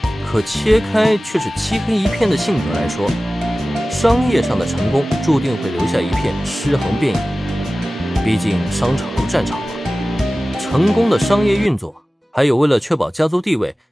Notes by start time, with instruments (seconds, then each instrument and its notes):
0.03 picked electric bass G1, clean electric guitar G2 D3, distorted electric guitar G3 A#3 D4 G4, upright piano A#5, kick, closed hi-hat
0.37 clean electric guitar G2 D3, distorted electric guitar G3 A#3 D4 G4, closed hi-hat
0.55 picked electric bass D2
0.70 clean electric guitar G2 D3, picked electric bass G2, distorted electric guitar G3 A#3 D4 G4, kick, closed hi-hat
1.04 clean electric guitar G2 D3, distorted electric guitar G3 A#3 D4 G4, upright piano A#5, snare, closed hi-hat
1.36 clean electric guitar G2 D3, distorted electric guitar G3 A#3 D4 G4, upright piano A5, closed hi-hat
1.56 picked electric bass G1
1.71 picked electric bass A1, clean electric guitar G2 D3, distorted electric guitar G3 A#3 D4 G4, upright piano G5, closed hi-hat
2.05 picked electric bass A#1, distorted electric guitar A#2 D3 A#3 D4 F4, clean electric guitar F3, upright piano D5, kick, crash, shaker
2.24 picked electric bass A#1
2.39 distorted electric guitar A#2 D3 A#3 D4 F4, clean electric guitar F3, upright piano F5, ride
2.57 picked electric bass D2, shaker
2.73 distorted electric guitar A#2 D3 A#3 D4 F4, clean electric guitar F3, upright piano F5, ride
3.07 picked electric bass A#1, distorted electric guitar A#2 D3 A#3 D4 F4, clean electric guitar F3, snare, ride, shaker
3.41 distorted electric guitar A#2 D3 A#3 D4 F4, clean electric guitar F3, upright piano F5, ride, shaker
3.58 picked electric bass D2, shaker
3.75 distorted electric guitar A#2 D3 A#3 D4 F4, clean electric guitar F3, upright piano F5, ride
3.93 picked electric bass F#1
4.10 picked electric bass F1, distorted electric guitar F2 C3 F3 A3 C4 F4, kick, ride, shaker
4.27 picked electric bass D2
4.43 distorted electric guitar F2 C3 F3 A3 C4 F4, upright piano D5, ride
4.61 picked electric bass F1, shaker
4.77 distorted electric guitar F2 C3 F3 A3 C4 F4, upright piano D#5, ride
5.10 picked electric bass A1, distorted electric guitar F2 C3 F3 A3 C4 F4, upright piano F5, snare, ride, shaker
5.45 distorted electric guitar F2 C3 F3 A3 C4 F4, ride, shaker
5.62 shaker
5.78 distorted electric guitar F2 C3 F3 A3 C4 F4, picked electric bass F2, upright piano A5, ride
6.12 picked electric bass G1, distorted electric guitar G2 D3 G3 A#3 D4 G4, upright piano A5, kick, crash, shaker
6.31 picked electric bass G1
6.47 distorted electric guitar G2 D3 G3 A#3 D4 G4, ride
6.64 picked electric bass C2, shaker
6.81 distorted electric guitar G2 D3 G3 A#3 D4 G4, upright piano G5, ride
7.14 picked electric bass G1, distorted electric guitar G2 D3 G3 A#3 D4 G4, upright piano F5, snare, ride, shaker
7.48 distorted electric guitar G2 D3 G3 A#3 D4 G4, ride, shaker
7.65 picked electric bass A#1, shaker
7.82 distorted electric guitar G2 D3 G3 A#3 D4 G4, ride
8.00 picked electric bass F2
8.15 distorted electric guitar G2 D3 G3 A#3 D4 G4, upright piano G5, kick, ride, shaker
8.33 picked electric bass F2
8.50 distorted electric guitar G2 D3 G3 A#3 D4 G4, ride
8.67 picked electric bass G1, shaker
8.84 distorted electric guitar G2 D3 G3 A#3 D4 G4, ride
9.00 shaker
9.17 picked electric bass A#1, distorted electric guitar G2 D3 G3 A#3 D4 G4, upright piano A#5, kick, snare, ride, shaker
9.50 distorted electric guitar G2 D3 G3 A#3 D4 G4, upright piano A5, ride, shaker
9.68 shaker
9.85 picked electric bass A#1, distorted electric guitar G2 D3 G3 A#3 D4 G4, upright piano G5, ride
10.18 picked electric bass C2, distorted electric guitar C3 D#3 G3 C4, analog synth pad D#4 G4 C5 G5, clean electric guitar D#4, upright piano D#5, kick, crash, shaker
10.23 distorted electric guitar G4
10.36 picked electric bass C2
10.53 distorted electric guitar C3 D#3 G3 C4 G4, clean electric guitar D#4, upright piano G5, ride
10.70 picked electric bass F2, shaker
10.87 distorted electric guitar C3 D#3 G3 C4 G4, clean electric guitar D#4, upright piano G5, ride
11.21 picked electric bass C2, distorted electric guitar C3 D#3 G3 C4 G4, clean electric guitar D#4, upright piano D#5, snare, ride, shaker
11.55 distorted electric guitar C3 D#3 G3 C4 G4, clean electric guitar D#4, ride, shaker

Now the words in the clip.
可切开却是漆黑一片的性格来说，商业上的成功注定会留下一片尸横遍野。毕竟商场如战场嘛，成功的商业运作，还有为了确保家族地位